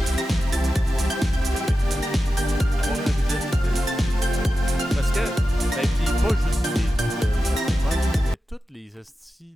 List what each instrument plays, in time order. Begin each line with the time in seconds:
Already playing: string section E3 G3 C4 G4, supersaw synth C4 E4 G4 E5 G5, synth pluck G6
0.06 sub bass C2, open hi-hat, cabasa
0.18 supersaw synth C4 E4 G4 E5 A#5, synth pluck A#6, closed hi-hat, cabasa
0.29 sub bass C2, kick, snare, closed hi-hat, cabasa
0.41 closed hi-hat, cabasa
0.52 sub bass C2, supersaw synth C4 E4 G4 E5 A5, synth pluck A6, open hi-hat, cabasa
0.64 closed hi-hat, cabasa
0.76 sub bass C2, supersaw synth C4 E4 G4 E5 A5, synth pluck A6, kick, closed hi-hat, cabasa
0.87 closed hi-hat, cabasa
0.99 sub bass C2, open hi-hat, cabasa
1.10 supersaw synth C4 E4 G4 E5 G5, synth pluck G6, closed hi-hat, cabasa
1.22 sub bass C2, kick, snare, closed hi-hat, cabasa
1.33 supersaw synth C4 E4 G4 E5 G5, synth pluck G6, closed hi-hat, cabasa
1.45 sub bass C2, open hi-hat, cabasa
1.56 closed hi-hat, cabasa
1.68 sub bass G1, string section D3 A#3, supersaw synth A#3 D4 D5, synth pluck G6, kick, closed hi-hat, cabasa
1.79 closed hi-hat, cabasa
1.91 sub bass G1, open hi-hat, cabasa
2.02 supersaw synth A#3 D4 G4 D5 A#5, synth pluck A#6, closed hi-hat, cabasa
2.14 sub bass G1, kick, snare, closed hi-hat, cabasa
2.26 closed hi-hat, cabasa
2.37 sub bass G1, supersaw synth A#3 D4 G4 D5 G5, synth pluck G6, open hi-hat, cabasa
2.49 closed hi-hat, cabasa
2.60 sub bass G1, synth pluck F6, kick, closed hi-hat, cabasa
2.72 closed hi-hat, cabasa
2.83 sub bass G1, supersaw synth A#3 D4 G4 D5 G5, synth pluck G6, open hi-hat, cabasa
2.95 closed hi-hat, cabasa
3.06 sub bass G1, kick, snare, closed hi-hat, cabasa
3.18 closed hi-hat, cabasa
3.29 sub bass G1, supersaw synth A#3 D4 G4 D5 A5, synth pluck A6, open hi-hat, cabasa
3.41 closed hi-hat, cabasa
3.52 sub bass F1, string section C3 F3 A3 F4, supersaw synth A3 C4 F4 C5 F5, synth pluck F6, kick, closed hi-hat, cabasa
3.64 closed hi-hat, cabasa
3.76 sub bass F1, open hi-hat, cabasa
3.87 supersaw synth A3 C4 F4 C5 A5, synth pluck A6, closed hi-hat, cabasa
3.99 sub bass F1, kick, snare, closed hi-hat, cabasa
4.10 closed hi-hat, cabasa
4.22 sub bass F1, supersaw synth A3 C4 F4 C5 G5, synth pluck G6, open hi-hat, cabasa
4.33 closed hi-hat, cabasa
4.45 sub bass F1, supersaw synth A3 C4 F4 C5 G5, synth pluck G6, kick, closed hi-hat, cabasa
4.56 closed hi-hat, cabasa
4.68 sub bass F1, open hi-hat, cabasa
4.79 supersaw synth A3 C4 F4 C5 F5, synth pluck F6, closed hi-hat, cabasa
4.91 sub bass F1, kick, snare, closed hi-hat, cabasa
5.03 supersaw synth A3 C4 F4 C5 F5, synth pluck F6, closed hi-hat, cabasa
5.14 sub bass F1, open hi-hat, cabasa
5.26 closed hi-hat, cabasa
5.37 sub bass A#1, string section D3 A#3, supersaw synth A#3 F4, synth pluck F6, kick, closed hi-hat, cabasa
5.49 closed hi-hat, cabasa
5.60 sub bass A#1, open hi-hat, cabasa
5.72 supersaw synth A#3 D4 F4 D5 A#5, synth pluck A#6, closed hi-hat, cabasa
5.83 sub bass A#1, kick, snare, closed hi-hat, cabasa
5.95 closed hi-hat, cabasa
6.06 sub bass A#1, supersaw synth A#3 D4 F4 D5 F5, synth pluck F6, open hi-hat, cabasa
6.18 closed hi-hat, cabasa
6.29 sub bass A#1, supersaw synth A#3 D4 F4, synth pluck F6, kick, closed hi-hat, cabasa
6.41 closed hi-hat, cabasa
6.53 sub bass A#1, open hi-hat, cabasa
6.64 supersaw synth A#3 D4 F4 D5 G5, synth pluck G6, open hi-hat, cabasa
6.76 sub bass A#1, kick, snare, closed hi-hat, cabasa
6.87 closed hi-hat, cabasa
6.99 sub bass A#2, supersaw synth A#3 D4 F4 D5 G5, synth pluck G6, open hi-hat, cabasa
7.10 closed hi-hat, cabasa
7.22 sub bass C2, string section E3 G3 C4 G4, supersaw synth C4 E4 G4 E5 G5, synth pluck G6, kick, closed hi-hat, cabasa
7.33 closed hi-hat, cabasa
7.45 sub bass C2, open hi-hat, cabasa
7.56 supersaw synth C4 E4 G4 E5 A#5, synth pluck A#6, closed hi-hat, cabasa
7.68 sub bass C2, kick, snare, closed hi-hat, cabasa
7.80 closed hi-hat, cabasa
7.91 sub bass C2, supersaw synth C4 E4 G4 E5 A5, synth pluck A6, open hi-hat, cabasa
8.03 closed hi-hat, cabasa
8.14 sub bass C2, supersaw synth C4 E4 G4 E5 A5, synth pluck A6, kick, closed hi-hat, cabasa
8.26 closed hi-hat, cabasa